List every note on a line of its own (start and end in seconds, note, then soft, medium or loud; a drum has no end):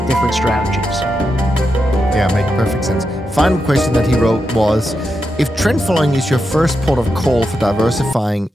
0.00 0.59 D2 medium
0.10 0.26 F3 medium
0.10 0.26 F4 medium
0.10 0.29 F5 medium
0.10 0.26 F5 medium
0.10 0.31 B5 loud
0.10 high bongo medium
0.10 high conga soft
0.10 high timbale medium
0.10 maracas medium
0.28 0.59 A3 medium
0.28 0.59 A4 medium
0.28 0.59 C5 medium
0.28 0.65 F5 medium
0.28 0.66 A5 loud
0.28 high bongo soft
0.28 high conga soft
0.28 high timbale medium
0.28 maracas soft
0.47 high bongo medium
0.47 high conga medium
0.47 high timbale medium
0.47 low timbale medium
0.47 maracas soft
0.65 0.99 G1 medium
0.65 0.95 G3 medium
0.65 0.95 G4 medium
0.65 0.85 F5 medium
0.65 0.95 G5 medium
0.65 0.86 A5 loud
0.65 high conga soft
0.65 maracas medium
0.83 1.38 D5 medium
0.83 1.39 F5 loud
0.83 high bongo medium
0.83 high conga soft
0.83 high timbale medium
0.83 maracas medium
1.01 1.18 B1 medium
1.01 1.32 B3 medium
1.01 1.32 B4 medium
1.01 1.32 D5 medium
1.01 high bongo soft
1.01 high conga soft
1.01 high timbale loud
1.01 maracas soft
1.20 2.05 C2 medium
1.20 high bongo soft
1.20 low bongo medium
1.20 high conga medium
1.20 low timbale medium
1.20 maracas soft
1.38 1.68 G3 medium
1.38 1.68 G4 medium
1.38 1.68 G5 medium
1.38 high bongo soft
1.38 high conga medium
1.38 high timbale medium
1.38 maracas medium
1.56 1.63 G4 medium
1.56 1.64 C5 loud
1.56 high bongo medium
1.56 high conga soft
1.56 high timbale loud
1.56 maracas medium
1.74 1.89 B3 medium
1.74 1.90 B4 medium
1.74 1.90 C5 medium
1.74 1.95 C5 medium
1.74 1.97 E5 medium
1.74 high bongo soft
1.74 high conga soft
1.74 high timbale medium
1.74 maracas soft
1.93 2.08 G3 medium
1.93 2.08 G4 medium
1.93 2.29 D5 medium
1.93 2.31 F#5 loud
1.93 2.08 G5 medium
1.93 high bongo medium
1.93 high conga loud
1.93 low timbale medium
1.93 maracas soft
2.11 2.62 G2 medium
2.11 2.41 B2 medium
2.11 2.42 B4 medium
2.11 2.42 C5 medium
2.11 maracas medium
2.29 2.50 C5 medium
2.29 2.51 E5 loud
2.29 high bongo medium
2.29 high conga soft
2.29 low conga medium
2.29 high timbale medium
2.29 maracas medium
2.47 2.78 G3 medium
2.47 2.78 G4 medium
2.47 2.87 G4 medium
2.47 2.87 C5 medium
2.47 2.78 G5 medium
2.47 high bongo soft
2.47 high conga soft
2.47 high timbale medium
2.47 maracas soft
2.66 3.00 D#2 medium
2.66 high bongo soft
2.66 low bongo medium
2.66 high conga medium
2.66 low timbale medium
2.66 maracas soft
2.84 3.00 G3 medium
2.84 3.00 G4 medium
2.84 3.03 A#4 medium
2.84 3.03 C#5 medium
2.84 3.00 G5 medium
2.84 high bongo soft
2.84 high conga medium
2.84 maracas medium
3.39 3.53 D#2 medium
3.39 3.51 D#4 medium
3.39 3.51 G4 loud
3.39 3.51 A#4 medium
3.39 3.51 D#5 medium
3.39 3.51 D#5 loud
3.39 low bongo loud
3.39 high conga loud
3.39 high timbale loud
3.39 maracas loud
3.75 3.89 D#2 medium
3.75 3.88 D#4 medium
3.75 3.88 G4 medium
3.75 3.88 A#4 medium
3.75 3.87 D#5 loud
3.75 3.88 D#5 medium
3.75 low bongo medium
3.75 high conga medium
3.75 high timbale medium
3.75 maracas loud
3.93 4.08 D#2 medium
3.93 4.06 D#4 medium
3.93 4.05 G4 medium
3.93 4.05 A#4 medium
3.93 4.06 D#5 medium
3.93 4.06 D#5 loud
3.93 low bongo medium
3.93 high conga medium
3.93 high timbale loud
3.93 maracas medium
4.12 4.26 D#2 medium
4.12 4.24 D#4 medium
4.12 4.24 G4 medium
4.12 4.24 A#4 medium
4.12 4.24 D#5 medium
4.12 4.24 D#5 loud
4.12 low bongo loud
4.12 high conga loud
4.12 high timbale loud
4.12 maracas loud
4.49 high bongo medium
4.49 high conga soft
4.49 high timbale medium
4.49 maracas medium
4.68 4.98 D4 medium
4.68 4.98 D5 medium
4.68 high bongo soft
4.68 high conga soft
4.68 high timbale medium
4.68 maracas soft
4.86 5.03 D#5 medium
4.86 high bongo medium
4.86 high conga medium
4.86 low timbale medium
4.86 maracas soft
5.04 5.55 D#2 medium
5.04 5.35 G4 medium
5.04 5.26 D5 medium
5.04 5.35 G5 medium
5.04 maracas medium
5.22 5.78 D#5 medium
5.22 high bongo medium
5.22 high conga soft
5.22 high timbale medium
5.22 maracas medium
5.41 5.56 A#3 medium
5.41 5.56 A#4 medium
5.41 high bongo soft
5.41 high conga soft
5.41 high timbale medium
5.41 maracas soft
5.59 6.45 G2 medium
5.59 5.89 D4 medium
5.59 5.89 D5 medium
5.59 high bongo soft
5.59 low bongo medium
5.59 high conga medium
5.59 low timbale medium
5.59 maracas soft
5.78 6.12 F5 medium
5.78 high bongo soft
5.78 high conga medium
5.78 maracas medium
5.96 6.26 G3 medium
5.96 6.26 G4 medium
5.96 high bongo medium
5.96 high conga soft
5.96 high timbale loud
5.96 maracas medium
6.14 6.32 G5 loud
6.14 high bongo soft
6.14 high conga soft
6.14 high timbale medium
6.14 maracas soft
6.32 6.48 A#3 medium
6.32 6.48 A#4 medium
6.32 high bongo medium
6.32 high conga medium
6.32 high timbale medium
6.32 low timbale medium
6.32 maracas soft
6.50 6.85 C2 medium
6.50 6.81 C4 medium
6.50 6.81 C5 medium
6.50 high conga soft
6.50 maracas medium
6.69 high bongo medium
6.69 high conga soft
6.69 high timbale medium
6.69 maracas medium
6.87 7.04 E2 medium
6.87 7.17 A#3 medium
6.87 7.18 A#4 medium
6.87 high bongo soft
6.87 high conga soft
6.87 high timbale loud
6.87 maracas soft
7.06 7.92 F2 medium
7.06 7.24 G5 medium
7.06 high bongo soft
7.06 low bongo medium
7.06 high conga medium
7.06 low timbale medium
7.06 maracas soft
7.24 7.54 G#4 medium
7.24 7.45 F5 medium
7.24 7.54 G#5 medium
7.24 high bongo soft
7.24 high timbale medium
7.24 maracas medium
7.42 7.98 G5 medium
7.42 high bongo medium
7.42 high conga soft
7.42 high timbale loud
7.42 maracas medium
7.60 7.91 D#4 medium
7.60 7.91 D#5 medium
7.60 high bongo soft
7.60 high conga soft
7.60 high timbale medium
7.60 maracas soft
7.79 high bongo medium
7.79 high conga loud
7.79 low timbale medium
7.79 maracas soft
7.97 8.13 C2 loud
7.97 8.13 G#4 medium
7.97 8.13 G#5 medium
7.97 8.13 A#5 loud
7.97 maracas medium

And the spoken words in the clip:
different strategies. Yeah, make perfect sense. Final question that he wrote was if trend following is your first port of call for diversifying